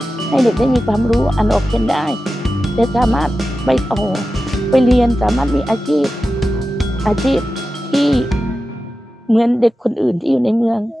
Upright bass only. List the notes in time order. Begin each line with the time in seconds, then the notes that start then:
0.57 D2
0.76 G1
1.13 G1
2.45 G2
2.64 A#1
3.02 A#1
4.35 A#1
4.53 A#1
4.91 A#1
6.23 A#1
6.43 A#1
6.80 A#1
8.13 A#1
8.32 A#1